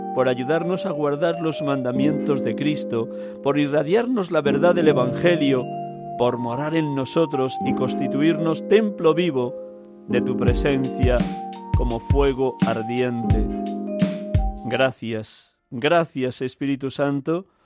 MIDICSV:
0, 0, Header, 1, 4, 480
1, 0, Start_track
1, 0, Tempo, 705882
1, 1365, Time_signature, 4, 2, 24, 8
1, 10144, End_track
2, 0, Start_track
2, 0, Title_t, "Vibraphone"
2, 0, Program_c, 0, 11
2, 0, Note_on_c, 0, 79, 97
2, 424, Note_on_c, 0, 74, 95
2, 429, Note_off_c, 0, 79, 0
2, 908, Note_on_c, 0, 77, 96
2, 909, Note_off_c, 0, 74, 0
2, 1023, Note_off_c, 0, 77, 0
2, 1040, Note_on_c, 0, 75, 88
2, 1128, Note_off_c, 0, 75, 0
2, 1142, Note_on_c, 0, 74, 90
2, 1380, Note_on_c, 0, 72, 84
2, 1381, Note_off_c, 0, 74, 0
2, 2786, Note_off_c, 0, 72, 0
2, 3261, Note_on_c, 0, 75, 76
2, 3294, Note_off_c, 0, 75, 0
2, 3313, Note_on_c, 0, 74, 97
2, 3523, Note_off_c, 0, 74, 0
2, 3555, Note_on_c, 0, 75, 90
2, 3764, Note_off_c, 0, 75, 0
2, 3796, Note_on_c, 0, 77, 97
2, 4271, Note_on_c, 0, 82, 110
2, 4275, Note_off_c, 0, 77, 0
2, 4951, Note_off_c, 0, 82, 0
2, 4987, Note_on_c, 0, 79, 102
2, 5326, Note_off_c, 0, 79, 0
2, 5356, Note_on_c, 0, 77, 92
2, 5399, Note_off_c, 0, 77, 0
2, 5462, Note_on_c, 0, 75, 86
2, 5701, Note_off_c, 0, 75, 0
2, 5701, Note_on_c, 0, 72, 73
2, 6626, Note_off_c, 0, 72, 0
2, 7378, Note_on_c, 0, 77, 89
2, 7619, Note_off_c, 0, 77, 0
2, 7619, Note_on_c, 0, 79, 92
2, 7859, Note_off_c, 0, 79, 0
2, 7859, Note_on_c, 0, 82, 110
2, 8545, Note_off_c, 0, 82, 0
2, 8582, Note_on_c, 0, 79, 94
2, 9056, Note_on_c, 0, 77, 97
2, 9068, Note_off_c, 0, 79, 0
2, 9400, Note_off_c, 0, 77, 0
2, 9433, Note_on_c, 0, 75, 90
2, 9748, Note_off_c, 0, 75, 0
2, 9781, Note_on_c, 0, 79, 83
2, 10144, Note_off_c, 0, 79, 0
2, 10144, End_track
3, 0, Start_track
3, 0, Title_t, "Felt piano"
3, 0, Program_c, 1, 0
3, 0, Control_c, 1, 64, 127
3, 0, Note_on_c, 1, 55, 82
3, 0, Note_on_c, 1, 58, 70
3, 0, Note_on_c, 1, 62, 68
3, 0, Note_on_c, 1, 65, 69
3, 0, Note_on_c, 1, 67, 87
3, 1319, Note_off_c, 1, 55, 0
3, 1328, Note_on_c, 1, 56, 64
3, 1332, Note_off_c, 1, 58, 0
3, 1343, Note_off_c, 1, 62, 0
3, 1351, Note_on_c, 1, 60, 62
3, 1352, Note_off_c, 1, 65, 0
3, 1364, Note_off_c, 1, 67, 0
3, 1372, Note_on_c, 1, 63, 60
3, 1374, Control_c, 1, 64, 0
3, 1395, Note_on_c, 1, 65, 59
3, 1417, Note_on_c, 1, 67, 73
3, 1475, Control_c, 1, 64, 127
3, 2999, Note_off_c, 1, 56, 0
3, 3011, Note_off_c, 1, 60, 0
3, 3021, Note_off_c, 1, 63, 0
3, 3028, Note_on_c, 1, 56, 55
3, 3033, Note_off_c, 1, 65, 0
3, 3038, Note_on_c, 1, 60, 57
3, 3044, Note_off_c, 1, 67, 0
3, 3051, Note_on_c, 1, 63, 53
3, 3063, Note_on_c, 1, 65, 54
3, 3073, Note_on_c, 1, 68, 66
3, 3247, Note_on_c, 1, 55, 62
3, 3271, Note_on_c, 1, 58, 60
3, 3277, Note_off_c, 1, 56, 0
3, 3282, Note_off_c, 1, 60, 0
3, 3288, Note_off_c, 1, 63, 0
3, 3293, Control_c, 1, 64, 0
3, 3294, Note_off_c, 1, 65, 0
3, 3294, Note_on_c, 1, 50, 62
3, 3299, Note_off_c, 1, 68, 0
3, 3315, Note_on_c, 1, 65, 64
3, 3336, Note_on_c, 1, 67, 72
3, 3408, Control_c, 1, 64, 127
3, 5159, Note_off_c, 1, 55, 0
3, 5171, Note_off_c, 1, 58, 0
3, 5171, Note_on_c, 1, 55, 52
3, 5182, Note_off_c, 1, 50, 0
3, 5192, Note_on_c, 1, 60, 58
3, 5193, Note_off_c, 1, 65, 0
3, 5204, Note_off_c, 1, 67, 0
3, 5212, Note_on_c, 1, 56, 68
3, 5213, Control_c, 1, 64, 0
3, 5215, Note_on_c, 1, 63, 59
3, 5236, Note_on_c, 1, 65, 61
3, 5238, Note_off_c, 1, 55, 0
3, 5258, Note_on_c, 1, 67, 70
3, 5350, Control_c, 1, 64, 127
3, 6852, Note_off_c, 1, 60, 0
3, 6859, Note_off_c, 1, 56, 0
3, 6863, Note_off_c, 1, 63, 0
3, 6869, Note_on_c, 1, 56, 58
3, 6874, Note_off_c, 1, 65, 0
3, 6881, Note_on_c, 1, 60, 52
3, 6885, Note_off_c, 1, 67, 0
3, 6892, Note_on_c, 1, 63, 53
3, 6902, Note_on_c, 1, 65, 50
3, 6913, Note_on_c, 1, 67, 64
3, 7086, Note_on_c, 1, 55, 80
3, 7110, Note_on_c, 1, 58, 71
3, 7117, Note_off_c, 1, 56, 0
3, 7123, Note_off_c, 1, 60, 0
3, 7129, Note_off_c, 1, 63, 0
3, 7130, Note_on_c, 1, 62, 74
3, 7134, Note_off_c, 1, 65, 0
3, 7135, Control_c, 1, 64, 0
3, 7139, Note_off_c, 1, 67, 0
3, 7153, Note_on_c, 1, 65, 70
3, 7175, Note_on_c, 1, 67, 85
3, 7252, Control_c, 1, 64, 127
3, 8999, Note_off_c, 1, 55, 0
3, 9002, Note_on_c, 1, 56, 67
3, 9011, Note_off_c, 1, 58, 0
3, 9021, Note_off_c, 1, 62, 0
3, 9023, Note_on_c, 1, 60, 60
3, 9032, Note_off_c, 1, 65, 0
3, 9043, Note_off_c, 1, 67, 0
3, 9047, Note_on_c, 1, 63, 59
3, 9055, Control_c, 1, 64, 0
3, 9069, Note_on_c, 1, 65, 57
3, 9093, Note_on_c, 1, 67, 70
3, 9159, Control_c, 1, 64, 127
3, 10144, Note_off_c, 1, 56, 0
3, 10144, Note_off_c, 1, 60, 0
3, 10144, Note_off_c, 1, 63, 0
3, 10144, Note_off_c, 1, 65, 0
3, 10144, Note_off_c, 1, 67, 0
3, 10144, End_track
4, 0, Start_track
4, 0, Title_t, "Drums"
4, 7125, Note_on_c, 9, 36, 107
4, 7128, Note_on_c, 9, 42, 84
4, 7128, Note_on_c, 9, 82, 73
4, 7193, Note_off_c, 9, 36, 0
4, 7196, Note_off_c, 9, 42, 0
4, 7196, Note_off_c, 9, 82, 0
4, 7366, Note_on_c, 9, 82, 50
4, 7372, Note_on_c, 9, 42, 67
4, 7434, Note_off_c, 9, 82, 0
4, 7440, Note_off_c, 9, 42, 0
4, 7500, Note_on_c, 9, 36, 94
4, 7568, Note_off_c, 9, 36, 0
4, 7600, Note_on_c, 9, 42, 81
4, 7615, Note_on_c, 9, 38, 117
4, 7619, Note_on_c, 9, 82, 75
4, 7668, Note_off_c, 9, 42, 0
4, 7683, Note_off_c, 9, 38, 0
4, 7687, Note_off_c, 9, 82, 0
4, 7839, Note_on_c, 9, 42, 76
4, 7839, Note_on_c, 9, 82, 44
4, 7907, Note_off_c, 9, 42, 0
4, 7907, Note_off_c, 9, 82, 0
4, 7981, Note_on_c, 9, 36, 91
4, 7987, Note_on_c, 9, 82, 52
4, 8049, Note_off_c, 9, 36, 0
4, 8055, Note_off_c, 9, 82, 0
4, 8079, Note_on_c, 9, 82, 70
4, 8094, Note_on_c, 9, 42, 97
4, 8147, Note_off_c, 9, 82, 0
4, 8162, Note_off_c, 9, 42, 0
4, 8230, Note_on_c, 9, 36, 96
4, 8298, Note_off_c, 9, 36, 0
4, 8314, Note_on_c, 9, 82, 47
4, 8341, Note_on_c, 9, 42, 68
4, 8382, Note_off_c, 9, 82, 0
4, 8409, Note_off_c, 9, 42, 0
4, 8458, Note_on_c, 9, 82, 52
4, 8526, Note_off_c, 9, 82, 0
4, 8554, Note_on_c, 9, 82, 69
4, 8566, Note_on_c, 9, 42, 76
4, 8580, Note_on_c, 9, 38, 123
4, 8622, Note_off_c, 9, 82, 0
4, 8634, Note_off_c, 9, 42, 0
4, 8648, Note_off_c, 9, 38, 0
4, 8800, Note_on_c, 9, 82, 58
4, 8816, Note_on_c, 9, 42, 70
4, 8868, Note_off_c, 9, 82, 0
4, 8884, Note_off_c, 9, 42, 0
4, 8938, Note_on_c, 9, 82, 53
4, 9006, Note_off_c, 9, 82, 0
4, 9045, Note_on_c, 9, 36, 106
4, 9046, Note_on_c, 9, 82, 72
4, 9048, Note_on_c, 9, 42, 80
4, 9113, Note_off_c, 9, 36, 0
4, 9114, Note_off_c, 9, 82, 0
4, 9116, Note_off_c, 9, 42, 0
4, 9284, Note_on_c, 9, 82, 53
4, 9291, Note_on_c, 9, 42, 68
4, 9352, Note_off_c, 9, 82, 0
4, 9359, Note_off_c, 9, 42, 0
4, 9517, Note_on_c, 9, 42, 83
4, 9531, Note_on_c, 9, 38, 110
4, 9535, Note_on_c, 9, 82, 76
4, 9585, Note_off_c, 9, 42, 0
4, 9599, Note_off_c, 9, 38, 0
4, 9603, Note_off_c, 9, 82, 0
4, 9753, Note_on_c, 9, 42, 73
4, 9754, Note_on_c, 9, 36, 92
4, 9756, Note_on_c, 9, 82, 44
4, 9821, Note_off_c, 9, 42, 0
4, 9822, Note_off_c, 9, 36, 0
4, 9824, Note_off_c, 9, 82, 0
4, 9904, Note_on_c, 9, 82, 53
4, 9972, Note_off_c, 9, 82, 0
4, 9995, Note_on_c, 9, 82, 73
4, 10010, Note_on_c, 9, 42, 94
4, 10063, Note_off_c, 9, 82, 0
4, 10078, Note_off_c, 9, 42, 0
4, 10144, End_track
0, 0, End_of_file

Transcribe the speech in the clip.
por ayudarnos a guardar los mandamientos de Cristo, por irradiarnos la verdad del Evangelio, por morar en nosotros y constituirnos templo vivo de tu presencia como fuego ardiente. Gracias, gracias Espíritu Santo,